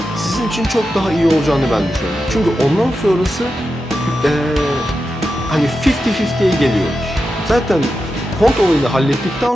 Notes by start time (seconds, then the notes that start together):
0.00 A1 A2 E3 A3 C4 E4 C6
0.16 D6
0.32 A1 A2 E3 A3 C4 E4 C6
0.50 A5
0.64 A1 A2 E3 A3 C4 E4 G5, kick, open hi-hat
0.82 A5
0.97 A1 A2 E3 G5
1.14 E5
1.30 A1 A2 E3 A3 C4 E4 D#5, snare, open hi-hat
1.48 D5
1.62 A2 E3 A3 C4 E4 E5
1.80 D5
1.94 D2 A2 E3 A3 C4 E4 C5, kick, open hi-hat
2.28 A1 A2 E3 A4, kick
2.60 A1 A2 E3 A3 C4 E4, snare, open hi-hat
2.93 A1 A2 E3 A3 C4 E4
3.25 E1 E2 B2 E3 G#3 B3 E4, kick, open hi-hat
3.59 E2 B2
3.90 B1 E2 B2 E3 G#3 B3 E4 D6, snare, open hi-hat
4.23 E1 E2 B2 E3 G#3 B3 E4
4.56 E1 E2 B2 E3 G#3 B3 E4 D6, kick, open hi-hat
4.89 E2 B2, kick
5.06 snare
5.21 E1 E2 B2 E3 G#3 B3 E4, snare, open hi-hat
5.26 D6
5.54 E1 E2 B2 E3 G#3 B3 E4 E5
5.87 E1 E2 B2 E3 G#3 B3 E4 E5, kick, open hi-hat
6.20 E1 E2 B2
6.51 E1 E2 B2 E3 G#3 B3 E4, snare, open hi-hat
6.83 E2 B2 E3 G#3 B3 E4
7.16 A1 E2 B2 E3 G#3 B3 E4, kick, open hi-hat
7.49 E1 E2 B2, kick
7.67 snare
7.81 E1 E2 B2 E3 G#3 B3 E4, snare, open hi-hat
8.13 G#1 E2 B2 E3 G#3 B3 E4, snare
8.32 floor tom
8.46 A1 A2 E3 A3, kick, crash
8.79 A1 A2 E3
9.11 C2 C3 G3 C4, snare, crash
9.45 A2 E3